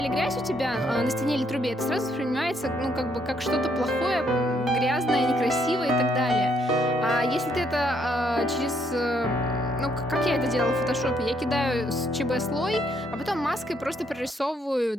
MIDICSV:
0, 0, Header, 1, 2, 480
1, 0, Start_track
1, 0, Key_signature, 1, "minor"
1, 0, Tempo, 842697
1, 545, Time_signature, 4, 2, 24, 8
1, 1976, Tempo, 809717
1, 4376, Tempo, 859599
1, 5336, Tempo, 904977
1, 6296, Tempo, 855920
1, 7256, Tempo, 823045
1, 8157, End_track
2, 0, Start_track
2, 0, Title_t, "Grand piano"
2, 0, Program_c, 0, 0
2, 0, Control_c, 0, 64, 127
2, 0, Note_on_c, 0, 35, 42
2, 0, Note_on_c, 0, 40, 39
2, 0, Note_on_c, 0, 55, 31
2, 0, Note_on_c, 0, 64, 30
2, 0, Note_on_c, 0, 66, 37
2, 0, Note_on_c, 0, 74, 60
2, 0, Note_on_c, 0, 76, 62
2, 0, Note_on_c, 0, 78, 74
2, 53, Note_off_c, 0, 55, 0
2, 53, Note_on_c, 0, 55, 36
2, 54, Note_off_c, 0, 64, 0
2, 54, Note_on_c, 0, 64, 32
2, 59, Note_off_c, 0, 66, 0
2, 59, Note_on_c, 0, 66, 38
2, 431, Note_off_c, 0, 74, 0
2, 431, Note_on_c, 0, 74, 60
2, 443, Note_off_c, 0, 78, 0
2, 445, Note_off_c, 0, 55, 0
2, 446, Note_off_c, 0, 64, 0
2, 448, Note_off_c, 0, 66, 0
2, 518, Note_off_c, 0, 35, 0
2, 519, Note_off_c, 0, 40, 0
2, 541, Note_on_c, 0, 45, 48
2, 542, Note_on_c, 0, 72, 59
2, 551, Control_c, 0, 64, 0
2, 552, Note_off_c, 0, 74, 0
2, 554, Note_off_c, 0, 76, 0
2, 658, Control_c, 0, 64, 127
2, 1018, Note_on_c, 0, 57, 38
2, 1019, Note_on_c, 0, 60, 34
2, 1026, Note_on_c, 0, 67, 39
2, 1240, Note_off_c, 0, 72, 0
2, 1402, Note_off_c, 0, 57, 0
2, 1403, Note_off_c, 0, 60, 0
2, 1406, Note_off_c, 0, 67, 0
2, 1497, Note_on_c, 0, 40, 54
2, 1969, Note_on_c, 0, 60, 35
2, 1970, Note_on_c, 0, 57, 38
2, 1972, Note_on_c, 0, 67, 46
2, 1983, Note_on_c, 0, 74, 69
2, 2206, Note_off_c, 0, 74, 0
2, 2221, Note_on_c, 0, 72, 74
2, 2358, Note_off_c, 0, 60, 0
2, 2359, Note_off_c, 0, 57, 0
2, 2360, Note_off_c, 0, 67, 0
2, 2432, Note_off_c, 0, 40, 0
2, 2433, Note_off_c, 0, 45, 0
2, 2450, Note_on_c, 0, 47, 55
2, 2453, Note_on_c, 0, 71, 73
2, 2465, Control_c, 0, 64, 0
2, 2467, Note_off_c, 0, 72, 0
2, 2560, Control_c, 0, 64, 127
2, 2688, Note_on_c, 0, 79, 82
2, 2702, Note_off_c, 0, 71, 0
2, 2916, Note_off_c, 0, 79, 0
2, 2929, Note_on_c, 0, 59, 44
2, 2932, Note_on_c, 0, 64, 42
2, 2933, Note_on_c, 0, 78, 86
2, 2934, Note_on_c, 0, 67, 48
2, 3180, Note_on_c, 0, 76, 84
2, 3184, Note_off_c, 0, 78, 0
2, 3317, Note_off_c, 0, 59, 0
2, 3318, Note_off_c, 0, 64, 0
2, 3320, Note_off_c, 0, 67, 0
2, 3391, Note_off_c, 0, 47, 0
2, 3408, Note_on_c, 0, 47, 62
2, 3413, Note_on_c, 0, 75, 77
2, 3426, Note_off_c, 0, 76, 0
2, 3426, Control_c, 0, 64, 0
2, 3524, Control_c, 0, 64, 127
2, 3654, Note_on_c, 0, 78, 82
2, 3660, Note_off_c, 0, 75, 0
2, 3883, Note_on_c, 0, 51, 40
2, 3883, Note_on_c, 0, 59, 44
2, 3885, Note_on_c, 0, 66, 48
2, 3886, Note_on_c, 0, 75, 73
2, 3898, Note_off_c, 0, 78, 0
2, 4125, Note_on_c, 0, 76, 80
2, 4135, Note_off_c, 0, 75, 0
2, 4273, Note_off_c, 0, 51, 0
2, 4273, Note_off_c, 0, 59, 0
2, 4274, Note_off_c, 0, 66, 0
2, 4346, Note_off_c, 0, 47, 0
2, 4367, Note_on_c, 0, 40, 58
2, 4382, Control_c, 0, 64, 0
2, 4496, Control_c, 0, 64, 127
2, 4847, Note_on_c, 0, 62, 48
2, 4850, Note_on_c, 0, 64, 41
2, 4853, Note_on_c, 0, 67, 52
2, 5237, Note_off_c, 0, 62, 0
2, 5239, Note_off_c, 0, 64, 0
2, 5240, Note_off_c, 0, 67, 0
2, 5337, Note_on_c, 0, 35, 66
2, 5792, Note_off_c, 0, 76, 0
2, 5808, Note_on_c, 0, 62, 45
2, 5809, Note_on_c, 0, 64, 41
2, 5814, Note_on_c, 0, 67, 50
2, 5823, Note_on_c, 0, 74, 73
2, 6054, Note_on_c, 0, 72, 79
2, 6070, Note_off_c, 0, 74, 0
2, 6194, Note_off_c, 0, 62, 0
2, 6195, Note_off_c, 0, 64, 0
2, 6198, Note_off_c, 0, 67, 0
2, 6270, Note_off_c, 0, 40, 0
2, 6274, Note_off_c, 0, 35, 0
2, 6275, Note_off_c, 0, 72, 0
2, 6287, Note_on_c, 0, 71, 62
2, 6290, Note_on_c, 0, 40, 46
2, 6303, Control_c, 0, 64, 0
2, 6403, Control_c, 0, 64, 127
2, 6531, Note_on_c, 0, 47, 41
2, 6769, Note_on_c, 0, 52, 40
2, 7010, Note_on_c, 0, 55, 41
2, 7243, Note_on_c, 0, 76, 79
2, 7281, Note_off_c, 0, 71, 0
2, 7475, Note_off_c, 0, 47, 0
2, 7711, Note_off_c, 0, 52, 0
2, 7948, Note_off_c, 0, 55, 0
2, 8157, Note_off_c, 0, 40, 0
2, 8157, Note_off_c, 0, 76, 0
2, 8157, End_track
0, 0, End_of_file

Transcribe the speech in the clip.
или грязь у тебя ага. э, на стене или трубе, это сразу воспринимается, ну, как бы, как что-то плохое, грязное, некрасивое и так далее. А если ты это а, через... Э, ну, как я это делала в фотошопе? Я кидаю с ЧБ слой, а потом маской просто прорисовываю